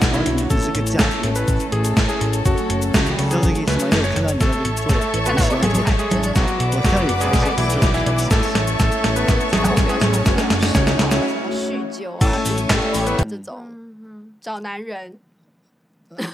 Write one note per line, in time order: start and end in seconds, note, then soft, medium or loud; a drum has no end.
0.00 0.23 B1 loud
0.00 0.48 D3 medium
0.00 0.48 F#3 medium
0.00 0.23 B3 medium
0.00 0.48 B3 medium
0.00 0.23 D4 medium
0.00 0.23 F#4 medium
0.00 0.48 F#4 medium
0.00 0.23 D5 medium
0.00 kick loud
0.00 snare loud
0.00 closed hi-hat soft
0.00 cabasa soft
0.14 0.39 E4 loud
0.14 closed hi-hat soft
0.14 cabasa soft
0.26 0.47 B1 loud
0.26 0.47 B3 medium
0.26 0.47 D4 medium
0.26 0.47 F#4 medium
0.26 0.47 C#5 loud
0.26 closed hi-hat medium
0.38 closed hi-hat medium
0.38 cabasa medium
0.50 0.61 A1 loud
0.50 2.44 E3 medium
0.50 1.21 A3 loud
0.50 2.44 A3 medium
0.50 1.21 C#4 medium
0.50 4.37 C#4 medium
0.50 1.21 E4 medium
0.50 0.84 A4 medium
0.50 4.37 A4 medium
0.50 1.21 C#5 loud
0.50 kick loud
0.50 closed hi-hat medium
0.50 cabasa medium
0.62 closed hi-hat soft
0.62 cabasa soft
0.75 0.96 A1 medium
0.75 closed hi-hat loud
0.87 closed hi-hat medium
0.87 cabasa medium
0.99 1.10 A1 medium
0.99 1.24 A4 medium
0.99 kick loud
0.99 snare loud
0.99 closed hi-hat medium
0.99 cabasa soft
1.11 closed hi-hat soft
1.11 cabasa soft
1.23 1.45 A1 medium
1.23 2.43 A3 medium
1.23 2.43 C#4 medium
1.23 2.43 E4 medium
1.23 2.43 C#5 medium
1.23 closed hi-hat medium
1.36 1.61 B4 medium
1.36 closed hi-hat medium
1.36 cabasa medium
1.48 1.58 A1 medium
1.48 kick loud
1.48 closed hi-hat medium
1.48 cabasa soft
1.60 closed hi-hat soft
1.60 cabasa soft
1.72 1.93 A1 medium
1.72 1.98 G#4 medium
1.72 closed hi-hat medium
1.84 closed hi-hat medium
1.84 cabasa medium
1.97 2.07 A1 medium
1.97 kick loud
1.97 snare loud
1.97 closed hi-hat medium
1.97 cabasa soft
2.09 2.34 G#4 medium
2.09 closed hi-hat soft
2.09 cabasa soft
2.21 2.42 A1 loud
2.21 closed hi-hat medium
2.33 closed hi-hat medium
2.33 cabasa medium
2.45 2.56 F#1 loud
2.45 4.39 F#3 medium
2.45 4.39 A3 medium
2.45 3.16 A3 loud
2.45 3.16 C#4 medium
2.45 2.79 F#4 medium
2.45 3.16 F#4 medium
2.45 3.16 C#5 loud
2.45 kick loud
2.45 closed hi-hat medium
2.45 cabasa soft
2.58 closed hi-hat soft
2.58 cabasa soft
2.70 2.91 F#1 medium
2.70 closed hi-hat loud
2.82 closed hi-hat medium
2.82 cabasa medium
2.94 3.15 C#2 loud
2.94 3.20 F#4 medium
2.94 kick loud
2.94 snare loud
2.94 closed hi-hat medium
2.94 cabasa medium
3.07 closed hi-hat soft
3.07 cabasa soft
3.19 3.40 C#2 loud
3.19 3.65 A3 medium
3.19 3.65 C#4 medium
3.19 3.65 F#4 medium
3.19 3.65 C#5 medium
3.19 closed hi-hat medium
3.31 3.56 G#4 medium
3.31 closed hi-hat medium
3.31 cabasa medium
3.43 3.54 F#1 loud
3.43 kick loud
3.43 closed hi-hat medium
3.43 cabasa soft
3.55 closed hi-hat soft
3.55 cabasa soft
3.67 3.78 C#2 loud
3.67 3.77 A3 loud
3.67 3.77 C#4 medium
3.67 3.77 F#4 medium
3.67 3.93 B4 medium
3.67 3.77 C#5 loud
3.67 snare medium
3.67 closed hi-hat medium
3.80 4.02 A3 medium
3.80 4.02 C#4 medium
3.80 4.02 F#4 medium
3.80 4.02 C#5 medium
3.80 closed hi-hat medium
3.80 cabasa medium
3.92 4.13 F#1 loud
3.92 snare loud
3.92 closed hi-hat medium
3.92 cabasa soft
4.04 4.29 C#5 loud
4.04 closed hi-hat soft
4.04 cabasa soft
4.16 4.37 F#1 medium
4.16 closed hi-hat medium
4.28 closed hi-hat medium
4.28 cabasa medium
4.41 4.51 A1 loud
4.41 4.74 A3 medium
4.41 5.11 E4 medium
4.41 6.34 A4 medium
4.41 4.74 A4 medium
4.41 6.34 C#5 medium
4.41 6.34 E5 medium
4.41 6.34 C#6 medium
4.41 kick loud
4.41 snare medium
4.41 closed hi-hat medium
4.41 riser medium
4.41 cabasa soft
4.53 closed hi-hat soft
4.53 cabasa soft
4.65 4.86 A1 medium
4.65 closed hi-hat loud
4.77 closed hi-hat medium
4.77 cabasa medium
4.89 5.00 A1 medium
4.89 5.15 A3 medium
4.89 5.15 A4 medium
4.89 kick loud
4.89 snare medium
4.89 closed hi-hat medium
4.89 cabasa soft
5.02 closed hi-hat soft
5.02 cabasa soft
5.14 5.35 A1 medium
5.14 6.33 C#4 medium
5.14 6.33 E4 medium
5.14 6.33 C#5 medium
5.14 closed hi-hat loud
5.26 5.51 B3 medium
5.26 5.51 B4 medium
5.26 closed hi-hat medium
5.26 cabasa medium
5.38 5.49 A1 medium
5.38 kick loud
5.38 snare soft
5.38 closed hi-hat soft
5.38 cabasa soft
5.50 closed hi-hat soft
5.50 cabasa soft
5.62 5.84 A1 medium
5.62 5.88 G#3 medium
5.62 5.88 G#4 medium
5.62 closed hi-hat loud
5.62 high conga medium
5.75 closed hi-hat medium
5.75 high conga medium
5.75 cabasa medium
5.87 5.97 A1 medium
5.87 kick loud
5.87 snare medium
5.87 closed hi-hat medium
5.87 cabasa soft
5.99 6.24 G#3 medium
5.99 6.24 G#4 medium
5.99 closed hi-hat soft
5.99 cabasa soft
6.11 6.32 A1 medium
6.11 closed hi-hat medium
6.11 high conga medium
6.24 closed hi-hat medium
6.24 cabasa medium
6.36 6.46 B1 loud
6.36 6.69 F#3 medium
6.36 7.06 D4 medium
6.36 6.69 F#4 loud
6.36 8.29 B4 medium
6.36 8.29 D5 medium
6.36 8.29 F#5 medium
6.36 8.29 D6 medium
6.36 kick loud
6.36 snare medium
6.36 closed hi-hat medium
6.36 cabasa soft
6.48 closed hi-hat soft
6.48 cabasa soft
6.60 6.81 B1 medium
6.60 closed hi-hat medium
6.72 closed hi-hat medium
6.72 cabasa medium
6.84 7.06 F#1 loud
6.84 7.10 F#3 medium
6.84 7.10 F#4 medium
6.84 kick loud
6.84 snare medium
6.84 closed hi-hat medium
6.84 cabasa soft
6.97 closed hi-hat soft
6.97 cabasa soft
7.09 7.30 F#1 medium
7.09 8.04 B3 medium
7.09 8.04 D4 medium
7.09 8.04 F#4 medium
7.09 8.04 D5 medium
7.09 closed hi-hat medium
7.21 7.46 G#3 medium
7.21 7.46 G#4 medium
7.21 closed hi-hat medium
7.21 cabasa medium
7.33 7.44 B1 loud
7.33 kick loud
7.33 snare medium
7.33 closed hi-hat soft
7.33 cabasa soft
7.46 closed hi-hat soft
7.46 cabasa soft
7.58 7.79 B1 loud
7.58 7.83 E3 medium
7.58 7.83 E4 medium
7.58 closed hi-hat medium
7.70 closed hi-hat medium
7.70 cabasa medium
7.82 8.03 B1 loud
7.82 kick loud
7.82 snare medium
7.82 closed hi-hat medium
7.82 cabasa soft
7.94 8.20 E3 medium
7.94 8.20 E4 loud
7.94 closed hi-hat soft
7.94 cabasa soft
8.06 8.28 B1 loud
8.06 8.28 B3 medium
8.06 8.28 D4 medium
8.06 8.28 F#4 medium
8.06 8.28 C#5 loud
8.06 closed hi-hat medium
8.19 closed hi-hat medium
8.19 cabasa medium
8.31 8.41 A1 loud
8.31 8.65 A3 medium
8.31 9.01 A3 loud
8.31 8.65 A4 loud
8.31 11.21 A4 medium
8.31 11.21 C#5 medium
8.31 10.24 E5 medium
8.31 11.21 C#6 medium
8.31 kick loud
8.31 snare medium
8.31 closed hi-hat medium
8.31 cabasa medium
8.43 closed hi-hat soft
8.43 cabasa soft
8.55 8.76 A1 medium
8.55 snare medium
8.55 closed hi-hat medium
8.68 closed hi-hat soft
8.68 cabasa medium
8.80 8.90 A1 medium
8.80 9.05 A3 medium
8.80 9.05 A4 medium
8.80 kick loud
8.80 snare medium
8.80 closed hi-hat medium
8.80 cabasa medium
8.92 closed hi-hat soft
8.92 cabasa soft
9.04 9.25 A1 medium
9.04 10.23 A3 medium
9.04 10.23 C#4 medium
9.04 10.23 E4 medium
9.04 10.23 C#5 medium
9.04 snare medium
9.04 closed hi-hat medium
9.16 9.41 B3 medium
9.16 9.41 B4 medium
9.16 closed hi-hat soft
9.16 cabasa medium
9.28 9.39 A1 medium
9.28 kick loud
9.28 snare medium
9.28 closed hi-hat soft
9.28 cabasa soft
9.41 closed hi-hat soft
9.41 cabasa soft
9.53 9.74 A1 medium
9.53 9.78 G#3 medium
9.53 9.78 G#4 medium
9.53 snare medium
9.53 closed hi-hat medium
9.53 high conga medium
9.65 closed hi-hat medium
9.65 high conga medium
9.65 cabasa medium
9.77 9.88 A1 medium
9.77 kick loud
9.77 snare medium
9.77 closed hi-hat soft
9.77 cabasa soft
9.89 10.15 G#3 medium
9.89 10.15 G#4 loud
9.89 closed hi-hat soft
9.89 cabasa soft
10.02 10.23 A1 medium
10.02 snare medium
10.02 closed hi-hat medium
10.02 high conga medium
10.14 closed hi-hat medium
10.14 cabasa medium
10.26 10.37 F#1 loud
10.26 10.96 A3 loud
10.26 10.60 C#4 medium
10.26 10.96 C#4 medium
10.26 10.96 F#4 medium
10.26 10.60 C#5 medium
10.26 10.96 C#5 loud
10.26 11.23 F#5 medium
10.26 kick loud
10.26 snare medium
10.26 closed hi-hat soft
10.26 cabasa medium
10.38 snare medium
10.38 closed hi-hat soft
10.38 cabasa soft
10.50 10.71 F#1 medium
10.50 snare loud
10.50 closed hi-hat medium
10.63 snare medium
10.63 closed hi-hat soft
10.63 cabasa medium
10.75 10.96 C#2 loud
10.75 11.00 C#4 medium
10.75 11.00 C#5 medium
10.75 kick loud
10.75 snare loud
10.75 closed hi-hat medium
10.75 cabasa medium
10.87 snare medium
10.87 closed hi-hat soft
10.87 cabasa soft
10.99 11.20 C#2 medium
10.99 11.46 A3 medium
10.99 11.46 C#4 medium
10.99 11.46 F#4 medium
10.99 11.46 C#5 medium
10.99 snare loud
10.99 closed hi-hat medium
11.11 11.24 C#4 medium
11.11 11.24 C#5 medium
11.11 snare medium
11.11 closed hi-hat soft
11.11 cabasa medium
11.48 11.57 A3 medium
11.48 11.57 C#4 medium
11.48 11.57 F#4 medium
11.48 11.57 C#5 loud
11.60 11.83 A3 medium
11.60 11.82 C#4 medium
11.60 11.82 F#4 medium
11.60 11.83 C#5 medium
12.21 12.32 A1 loud
12.21 12.91 A3 loud
12.21 12.55 A3 medium
12.21 12.91 C#4 medium
12.21 12.91 E4 medium
12.21 13.23 A4 medium
12.21 12.55 A4 loud
12.21 12.91 C#5 loud
12.21 13.23 C#5 medium
12.21 13.23 E5 medium
12.21 13.23 C#6 medium
12.21 kick loud
12.21 closed hi-hat loud
12.21 crash loud
12.21 cabasa soft
12.33 closed hi-hat soft
12.46 12.67 A1 medium
12.46 open hi-hat loud
12.46 cabasa medium
12.58 closed hi-hat soft
12.58 cabasa soft
12.70 12.80 A1 medium
12.70 12.95 A3 medium
12.70 12.95 A4 medium
12.70 kick loud
12.70 snare loud
12.70 clap loud
12.70 closed hi-hat loud
12.70 cabasa soft
12.82 closed hi-hat soft
12.94 13.15 A1 medium
12.94 13.23 A3 medium
12.94 13.23 C#4 medium
12.94 13.23 E4 medium
12.94 13.23 C#5 medium
12.94 open hi-hat loud
12.94 cabasa medium
13.07 13.23 B3 medium
13.07 13.23 B4 medium
13.07 closed hi-hat soft
13.07 cabasa soft
13.19 13.23 A1 medium
13.19 kick loud
13.19 closed hi-hat medium
13.19 cabasa soft